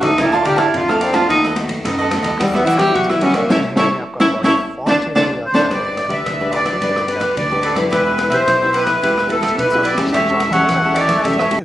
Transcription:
Already playing: A2
0.00 D2 D#4 A4 D5 E5, kick, ride
0.18 D2 D3 A#3 E4 F4 A4 A#4 D5 F5 A5, kick, cross-stick, ride
0.32 F4 D5 F5 A5, cross-stick
0.44 D3 A#3 F4 G4 A4 A#4 D5 F5 A5, ride
0.56 E4 D5 F5 A5, kick, cross-stick, ride
0.74 F2 D3 F4, kick, ride
0.88 A3 A#3 F4 A4 D5 F5 A5, cross-stick
1.00 C4 A#4 D5 F5 A5, ride
1.13 A3 B3 F4 F#4 D5 F5 A5, kick, cross-stick, ride
1.29 D#2 D#3 D#4 A4 B4 D#5, kick, ride
1.44 A4 B4 D#5, cross-stick
1.55 A3 B3 F#4, muted cavaquinho stroke, cross-stick, ride
1.68 muted cavaquinho stroke, kick, ride
1.84 F#2 D#3 D#4 A4 B4 D#5, kick, cross-stick, ride
1.99 A4 B4 D#5
2.11 A3 B3 F#4, cross-stick, ride
2.22 D#2 A4 B4 D#5, kick, ride
2.39 E2 E3 G3 B3 F#4 G4 B4 E5, kick, cross-stick, ride
2.54 B3 G4 B4 E5, cross-stick
2.65 E3 E4 F#4 G4 B4 E5, ride
2.79 G3 B3 F#4 G4 B4 E5, kick, cross-stick, ride
2.95 B1 B2 F#4, kick, ride
3.09 E4 G4 B4 E5, cross-stick
3.21 G3 B3 C#4 F#4 G4 B4 E5, ride
3.34 A#3 G4 B4 E5, kick, cross-stick, ride
3.50 A1 G3 A3 C#4 E4 A4 C#5 E5, kick, snare
3.75 A1 G3 A3 C#4 E4 A4 C#5 E5, kick, snare
4.20 A1 G3 A3 C#4 E4 A4 C#5 E5, kick, snare
4.42 A1 G3 A3 C#4 E4 A4 C#5 E5, kick, snare
4.86 D2 A3 C4 D4 A4 C5 D5, kick, snare
5.15 D2 A3 C4 D4 A4 C5 D5, kick, snare
5.45 C5
5.52 D2 A3 C4 D4 A4 C5 D5, kick, snare
5.70 G1 G3 D4 G4 B4 D5, kick, cross-stick, ride
5.85 G4 B4 D5
5.97 muted cavaquinho stroke, cross-stick, ride
6.08 D2 D4 G4 B4 D5 E5, kick, ride
6.26 D2 D3, kick, cross-stick, ride
6.40 D4 G4 B4 D5
6.52 D4 G4 B4 D5, ride
6.65 G4 B4 D5, kick, cross-stick, ride
6.81 G1 G3 D4 G4 B4 D5, kick, ride
6.95 G4 B4 D5, cross-stick
7.08 D4 G4 B4, muted cavaquinho stroke, ride
7.20 G4 B4 D5, kick, cross-stick, ride
7.36 D2 D3 D5, kick, ride
7.50 D4 G4 B4 D5
7.62 D4 G4 A4 B4 D5, ride
7.74 F#1 E4 G4 B4 D5, kick, cross-stick, ride
7.90 E1 E3 E4 G4 B4 E5, kick, cross-stick, ride
8.05 G4 B4 E5
8.18 muted cavaquinho stroke, cross-stick, ride
8.29 B1 E4 G4 B4 C5 E5, kick, ride
8.48 B1 B2, kick, cross-stick, ride
8.61 E4 G4 B4 E5
8.73 E4 G4 B4 E5, ride
8.86 G4 B4 E5, kick, cross-stick, ride
9.02 E1 E3 E4 G4 B4 E5, kick, ride
9.16 G4 B4 E5, cross-stick
9.29 E4 G4 A4 B4, muted cavaquinho stroke, ride
9.41 G4 B4 E5, kick, cross-stick, ride
9.59 B1 B2 B4, kick, ride
9.72 E4 G4 B4 E5
9.83 E4 G4 B4 D5 E5, ride
9.95 E1 C#4 G4 A4 B4 E5, kick, cross-stick, ride
10.12 E1 E3 G4 A4 C#5 E5, kick, cross-stick, ride
10.28 A4 C#5 E5
10.40 muted cavaquinho stroke, cross-stick, ride
10.50 E2 C#4 G4 A4 C#5 E5 F#5, kick, ride
10.55 A4
10.69 E2 E3, kick, cross-stick, ride
10.83 C#4 G4 A4 C#5 E5
10.94 G4 A4 C#5 D5 E5, ride
11.07 A4 C#5 E5, kick, cross-stick, ride
11.24 E1 E3 C#4 G4 A4 C#5 E5, kick, ride
11.38 A4 C#5 E5, cross-stick
11.51 C#4 G4 A4, muted cavaquinho stroke, ride

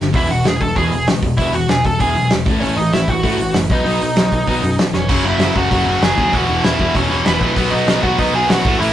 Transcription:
Already playing: G1
0.00 G2 D3
0.14 E1 E2 B2 E3 E4 E5, kick, open hi-hat
0.28 E1 E2 B2 F#4 F#5, open hi-hat
0.44 E1 E2 B2 G#4 G#5, snare, open hi-hat
0.60 E1 E2 B2 A4 A5, kick, open hi-hat
0.76 E2 B2 E3 G#4 G#5, kick, open hi-hat
0.92 E1 E2 B2, open hi-hat
1.07 C#2 E2, snare, open hi-hat
1.11 B2
1.22 E1 B2, kick, open hi-hat
1.26 E2
1.37 E1 E2 B2 E4 E5, kick, open hi-hat
1.42 E2 B2 E3
1.53 E1 E2 F#4 F#5, open hi-hat
1.57 E2 B2
1.69 E1 E2 B2 G#4 G#5, snare, open hi-hat
1.84 E1 E2 B2 A4 A5, kick, open hi-hat
2.00 E1 E2 B2 E3 G#4 G#5, kick, open hi-hat
2.15 B1 E2 B2, open hi-hat
2.30 E1 E2 B2, snare, open hi-hat
2.46 A1 A2 E3 A3, kick, open hi-hat
2.50 A3
2.60 A1 A2 E3 C#4 C#5, open hi-hat
2.65 A3
2.76 A1 A2 D#4 D#5, open hi-hat
2.81 E3
2.93 A1 A2 E3 E4 E5, snare, open hi-hat
3.08 A1 A2 F#4 F#5, kick, open hi-hat
3.12 E3
3.23 A2 E3 A3, kick, open hi-hat
3.38 A1 A2 E3, open hi-hat
3.53 F#1 A2, snare, open hi-hat
3.57 E3
3.70 B1 B2 F#3 B3 D#4 D#5, kick
3.85 B1 B2 F#3 B3, open hi-hat
4.01 B1 B2 F#3, open hi-hat
4.16 B1 B2 F#3, snare, open hi-hat
4.31 B1 B2 F#3, kick, open hi-hat
4.47 B1 B2 F#3 B3, kick, open hi-hat
4.63 F#2 B2 F#3, open hi-hat
4.78 B1 B2 F#3, snare, open hi-hat
4.93 F1 B2 F#3 C#4 C#5, snare
5.09 F#1 F#2 C#3 F#3, kick, crash
5.24 F#1 F#2 C#3 F#3 E4 E5
5.38 F#1 F#2 C#3 F#3, snare, open hi-hat
5.55 F#1 F#2 C#3 F#3 F#4 F#5, kick
5.71 F#1 F#2 C#3 F#3, kick, open hi-hat
5.85 F#1 F#2 C#3 F#3
6.01 F#1 F#2 C#3 F#3 G#4 G#5, snare, open hi-hat
6.18 D#2 F#2 C#3 F#3, kick
6.33 E1 E2 B2 E3 F#4 F#5, kick, open hi-hat
6.48 E1 E2 B2 E3
6.64 E1 E2 B2 E3 E4 E5, snare, open hi-hat
6.78 E1 E2 B2 E3, kick
6.94 E1 E2 B2 E3 C#4 C#5, kick, open hi-hat
7.10 E1 E2 B2 E3
7.25 E1 E2 B2 E3 B3 B4, snare, open hi-hat
7.40 A#1 E2 B2 E3 B3 B4, kick
7.56 B1 B2 F#3 B3, kick, open hi-hat
7.70 B1 B2 F#3 B3 D#4 D#5
7.87 B1 B2 F#3 B3, snare, open hi-hat
8.03 B1 B2 F#3 B3 F#4 F#5, kick
8.19 B1 B2 F#3 B3 D#4 D#5, kick, open hi-hat
8.33 B1 B2 F#3 B3 G#4 G#5
8.48 B1 B2 F#3 B3 F#4 F#5, snare, open hi-hat
8.65 A1 A2 E3 A3, kick
8.79 A1 A2 E3 A3 E4 E5, open hi-hat

